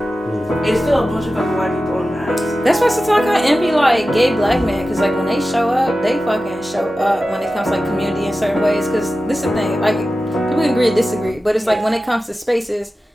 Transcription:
0.00 0.46 G#2 medium
0.00 0.46 D#3 medium
0.00 0.49 G#3 medium
0.00 0.50 D#4 medium
0.00 0.51 F#4 medium
0.00 0.46 B4 medium
0.00 0.52 C#5 medium
0.49 4.04 E2 medium
0.49 4.04 B2 medium
0.49 1.35 G#3 medium
0.49 1.35 D#4 medium
0.49 1.35 E4 medium
0.49 1.36 B4 medium
1.38 2.24 G#3 medium
1.38 2.24 D#4 medium
1.38 2.25 E4 medium
1.38 2.25 F#4 medium
2.27 3.13 G#3 medium
2.27 3.13 D#4 medium
2.27 3.14 E4 medium
2.27 3.14 B4 medium
2.73 2.87 G#5 medium
2.88 3.16 F#5 medium
3.17 4.03 G#3 medium
3.17 4.03 B3 medium
3.17 4.03 E4 medium
3.17 4.04 B4 medium
3.17 3.60 E5 medium
3.63 4.05 D#5 medium
4.08 7.62 F#2 medium
4.08 7.63 C#3 medium
4.08 4.93 F#3 medium
4.08 4.93 C#4 medium
4.08 4.93 E4 medium
4.08 4.94 B4 medium
4.97 5.82 F#3 medium
4.97 5.83 C#4 medium
4.97 5.83 E4 medium
4.97 5.83 A#4 medium
5.86 6.72 F#3 medium
5.86 6.72 C#4 medium
5.86 6.73 E4 medium
5.86 6.73 B4 medium
6.77 6.99 A#4 soft
6.77 6.98 C#5 medium
6.99 7.21 B4 soft
6.99 7.20 D#5 medium
7.21 7.43 C#5 medium
7.21 7.43 E5 medium
7.44 7.87 D#5 soft
7.44 7.87 F#5 medium
7.65 9.41 D#2 medium
7.65 9.41 A#2 medium
7.65 8.51 F#3 medium
7.65 8.51 C#4 medium
7.65 8.52 D#4 medium
7.65 8.52 A#4 medium
8.55 9.40 F#3 medium
8.55 9.41 C#4 medium
8.55 9.41 D#4 medium
8.55 9.41 A#4 medium
9.44 11.21 G#2 medium
9.44 11.21 D#3 medium
9.44 10.30 F#3 medium
9.44 10.31 B3 medium
9.44 10.31 D#4 medium
9.44 10.31 G#4 medium
10.34 11.20 F#3 medium
10.34 11.20 B3 medium
10.34 11.20 D#4 medium
10.34 11.21 F#4 medium
11.69 12.21 G#5 medium

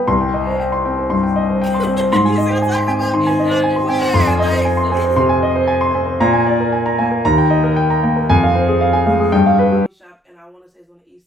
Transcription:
0.00 0.10 B4 soft
0.00 0.10 B5 medium
0.08 1.06 C2 medium
0.08 0.28 C6 medium
0.21 0.41 G5 soft
0.34 0.54 D#5 soft
0.47 0.67 C5 soft
0.60 0.79 G5 soft
0.72 0.92 C6 medium
0.85 1.05 C4 soft
0.85 1.05 G5 soft
0.98 1.18 C5 soft
1.10 1.30 G2 soft
1.10 1.30 C6 medium
1.23 1.43 G5 soft
1.36 1.55 D#5 medium
1.49 1.69 C5 soft
1.62 1.81 G5 medium
1.74 1.94 C6 medium
1.87 2.07 C4 soft
1.87 2.07 G5 soft
2.00 2.12 C5 soft
2.13 3.10 G#2 medium
2.13 2.32 C6 medium
2.25 2.45 G#5 soft
2.38 2.57 D#5 medium
2.50 2.70 C5 soft
2.62 2.82 G#5 medium
2.75 2.95 C6 medium
2.88 3.08 C4 soft
2.88 3.08 G#5 medium
3.01 3.21 C5 soft
3.14 3.34 D#3 soft
3.14 3.34 C6 medium
3.27 3.46 G#5 medium
3.39 3.59 D#5 medium
3.51 3.71 C5 medium
3.64 3.84 G#5 medium
3.76 3.97 C6 medium
3.89 4.09 C4 soft
3.89 4.09 G#5 medium
4.02 4.15 C5 soft
4.14 5.14 F2 medium
4.14 4.35 C6 medium
4.27 4.48 G#5 medium
4.39 4.60 D#5 medium
4.52 4.73 C5 medium
4.65 4.86 G#5 medium
4.77 4.99 C6 medium
4.91 5.12 C4 medium
4.91 5.12 G#5 medium
5.04 5.25 C5 medium
5.16 5.37 C3 medium
5.16 5.37 C6 medium
5.29 5.50 G#5 medium
5.43 5.63 D#5 medium
5.56 5.76 C5 medium
5.67 5.89 G#5 medium
5.81 6.02 C6 medium
5.95 6.15 C4 soft
5.95 6.16 G#5 medium
6.06 6.20 C5 medium
6.20 7.21 A#2 medium
6.20 6.41 A#5 medium
6.33 6.54 G#5 medium
6.47 6.67 D5 medium
6.60 6.81 A#4 medium
6.72 6.93 G#5 medium
6.86 7.07 A#5 medium
6.99 7.20 A#3 soft
6.99 7.19 G#5 medium
7.12 7.25 A#4 soft
7.25 8.26 D#2 medium
7.25 7.46 A#5 medium
7.38 7.59 G5 medium
7.50 7.71 D#5 medium
7.64 7.85 A#4 medium
7.76 7.98 G5 medium
7.90 8.11 A#5 medium
8.03 8.24 A#3 soft
8.03 8.24 G5 medium
8.16 8.29 A#4 medium
8.30 9.30 F2 medium
8.30 8.50 G#5 medium
8.43 8.64 F5 medium
8.55 8.76 C5 medium
8.68 8.89 G#4 medium
8.81 9.02 F5 medium
8.93 9.14 G#5 medium
9.06 9.28 G#3 medium
9.06 9.27 F5 medium
9.20 9.33 G#4 soft
9.32 9.86 G2 medium
9.32 9.54 G5 medium
9.46 9.67 F5 medium
9.59 9.80 B4 medium
9.72 9.86 G4 medium

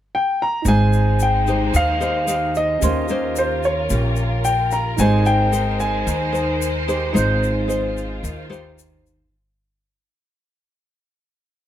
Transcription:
0.15 0.41 G5 medium
0.42 0.66 A#5 medium
0.62 1.70 G#1 loud
0.62 2.77 D#4 soft
0.62 2.80 C5 medium
0.62 2.79 C5 soft
0.62 shaker medium
0.66 2.80 G#3 medium
0.66 1.72 G#3 medium
0.66 2.80 D#4 medium
0.66 1.43 D#4 soft
0.66 1.44 C5 medium
0.66 1.23 G#5 medium
0.66 2.80 G6 medium
0.93 shaker soft
1.20 1.72 G5 medium
1.20 shaker medium
1.47 1.97 D#4 medium
1.47 1.97 G4 medium
1.47 1.97 C5 medium
1.47 shaker soft
1.74 2.78 D#2 loud
1.74 2.80 D#3 soft
1.74 2.52 F5 medium
1.74 shaker medium
2.00 2.23 D#4 medium
2.00 2.24 G4 medium
2.00 2.24 C5 medium
2.00 shaker soft
2.27 2.80 D#4 medium
2.27 2.80 G4 medium
2.27 2.80 C5 medium
2.27 shaker medium
2.55 3.40 D#5 loud
2.55 shaker soft
2.79 3.87 D#2 medium
2.79 3.88 D#3 medium
2.79 4.93 C#4 soft
2.79 3.05 C#4 medium
2.79 4.97 F4 medium
2.79 4.95 G4 soft
2.79 3.05 G4 medium
2.79 7.11 A#4 medium
2.79 shaker medium
2.83 3.05 C5 medium
2.83 4.97 F5 medium
2.83 4.96 C6 soft
3.08 3.87 C#4 medium
3.08 3.87 G4 medium
3.08 3.87 C5 medium
3.08 shaker soft
3.36 3.65 C5 medium
3.36 shaker medium
3.63 4.48 C#5 medium
3.63 shaker soft
3.90 4.95 A#1 medium
3.90 4.97 A#2 soft
3.90 4.95 C#4 soft
3.90 4.95 G4 medium
3.90 shaker medium
4.16 shaker soft
4.45 4.73 G5 medium
4.45 shaker medium
4.71 5.00 A#5 medium
4.71 shaker soft
4.96 6.03 G#1 medium
4.96 9.28 G#3 medium
4.96 6.05 G#3 medium
4.96 7.10 D#4 soft
4.96 5.49 D#4 medium
4.96 5.49 G4 soft
4.96 9.28 C5 medium
4.96 7.12 C5 soft
4.96 5.50 C5 medium
4.96 5.27 G#5 loud
4.96 shaker medium
5.02 7.13 G6 medium
5.26 5.77 G5 loud
5.26 shaker soft
5.52 6.30 D#4 soft
5.52 6.30 C5 medium
5.52 shaker medium
5.80 8.74 G#5 medium
5.80 shaker soft
6.07 7.11 D#2 medium
6.07 7.12 D#3 soft
6.07 shaker medium
6.32 6.83 D#4 medium
6.32 6.83 C5 medium
6.32 shaker soft
6.62 shaker medium
6.88 7.11 D#4 medium
6.88 7.11 G4 medium
6.88 7.11 C5 medium
6.88 shaker soft
7.13 8.19 G#1 medium
7.13 8.20 G#3 medium
7.13 9.27 D#4 medium
7.13 7.49 D#4 medium
7.13 9.29 F4 medium
7.13 7.50 C5 medium
7.13 9.28 C5 medium
7.13 shaker medium
7.19 9.30 G6 medium
7.43 shaker soft
7.68 8.45 D#4 medium
7.68 8.46 C5 medium
7.68 shaker medium
7.97 shaker soft
8.23 9.28 D#2 medium
8.23 9.29 D#3 soft
8.23 shaker medium
8.49 9.27 D#4 medium
8.49 9.27 G4 medium
8.49 9.27 C5 medium
8.49 shaker soft
8.79 shaker medium
9.06 shaker soft

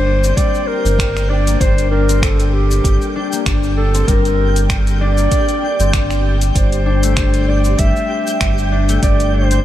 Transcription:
0.00 0.33 G1 loud
0.00 0.36 G3 medium
0.00 1.47 A#3 medium
0.00 0.23 C4 medium
0.00 9.65 G4 medium
0.00 0.38 C5 loud
0.00 9.65 G5 medium
0.06 1.29 D4 medium
0.24 2.09 C4 medium
0.24 cabasa medium
0.36 2.21 G3 medium
0.36 0.69 D5 loud
0.36 kick loud
0.36 closed hi-hat medium
0.36 cabasa medium
0.55 cabasa soft
0.67 1.31 A#4 loud
0.85 1.57 G1 medium
0.85 cabasa medium
0.99 finger snap loud
0.99 kick loud
0.99 closed hi-hat medium
0.99 cabasa medium
1.17 finger snap soft
1.17 cabasa soft
1.29 1.60 D4 loud
1.29 1.62 D5 loud
1.47 3.32 A#3 medium
1.47 closed hi-hat soft
1.47 cabasa medium
1.60 2.80 G1 loud
1.60 1.91 D4 medium
1.60 1.90 C5 loud
1.60 kick loud
1.60 closed hi-hat medium
1.60 cabasa medium
1.78 closed hi-hat soft
1.78 cabasa soft
1.91 3.15 D4 medium
1.91 2.23 A#4 medium
2.09 3.94 C4 medium
2.09 closed hi-hat soft
2.09 cabasa medium
2.22 4.07 G3 medium
2.22 2.47 A4 loud
2.22 finger snap loud
2.22 kick loud
2.22 closed hi-hat medium
2.22 cabasa medium
2.40 closed hi-hat soft
2.40 cabasa soft
2.47 2.55 A4 medium
2.53 3.15 G4 medium
2.71 cabasa medium
2.84 2.98 G1 medium
2.84 kick loud
2.84 closed hi-hat medium
2.84 cabasa medium
3.02 cabasa soft
3.16 3.46 D4 medium
3.32 5.18 A#3 medium
3.32 cabasa medium
3.46 4.04 G1 loud
3.46 3.77 D4 medium
3.46 finger snap loud
3.46 kick loud
3.46 closed hi-hat medium
3.46 cabasa medium
3.63 cabasa soft
3.77 5.01 D4 medium
3.77 4.09 A4 loud
3.94 5.79 C4 medium
3.94 closed hi-hat soft
3.94 cabasa medium
4.08 5.28 G1 loud
4.08 5.92 G3 medium
4.08 4.70 A#4 loud
4.08 kick loud
4.08 closed hi-hat medium
4.08 cabasa medium
4.25 closed hi-hat soft
4.25 cabasa soft
4.56 closed hi-hat soft
4.56 cabasa medium
4.70 finger snap medium
4.70 kick loud
4.70 closed hi-hat medium
4.70 cabasa medium
4.87 closed hi-hat soft
4.87 cabasa soft
5.01 5.32 D4 loud
5.01 6.21 D5 loud
5.17 7.09 A#3 medium
5.17 cabasa medium
5.32 5.62 D4 medium
5.32 kick loud
5.32 closed hi-hat medium
5.32 cabasa medium
5.49 closed hi-hat soft
5.49 cabasa soft
5.63 6.86 D4 medium
5.80 6.51 G1 medium
5.80 7.65 C4 medium
5.80 closed hi-hat soft
5.80 cabasa medium
5.93 6.60 G3 medium
5.93 finger snap loud
5.93 kick loud
5.93 closed hi-hat medium
5.93 cabasa medium
6.11 finger snap soft
6.11 cabasa soft
6.41 closed hi-hat soft
6.41 cabasa medium
6.55 7.75 G1 loud
6.55 7.50 C5 medium
6.55 kick loud
6.55 closed hi-hat medium
6.55 cabasa medium
6.72 closed hi-hat soft
6.72 cabasa soft
6.86 7.17 D4 loud
7.03 8.89 A3 medium
7.03 closed hi-hat soft
7.03 cabasa medium
7.17 7.48 D4 medium
7.17 finger snap medium
7.17 kick loud
7.17 closed hi-hat medium
7.17 cabasa medium
7.34 closed hi-hat soft
7.34 cabasa soft
7.48 8.71 D4 medium
7.48 7.80 D5 loud
7.64 9.51 C4 medium
7.64 cabasa medium
7.79 7.93 G1 medium
7.79 9.64 G3 medium
7.79 8.72 E5 loud
7.79 kick loud
7.79 closed hi-hat medium
7.79 cabasa medium
7.96 cabasa soft
8.27 cabasa medium
8.41 8.99 G1 loud
8.41 finger snap loud
8.41 kick loud
8.41 closed hi-hat medium
8.41 cabasa medium
8.58 cabasa soft
8.72 9.02 D4 loud
8.89 9.65 A3 medium
8.89 closed hi-hat soft
8.89 cabasa medium
9.03 9.65 G1 loud
9.03 9.34 D4 medium
9.03 9.35 D5 medium
9.03 kick loud
9.03 closed hi-hat medium
9.03 cabasa soft
9.20 closed hi-hat soft
9.20 cabasa soft
9.34 9.65 D4 medium
9.34 9.65 C5 medium
9.51 9.65 C4 medium
9.51 closed hi-hat soft
9.51 cabasa medium

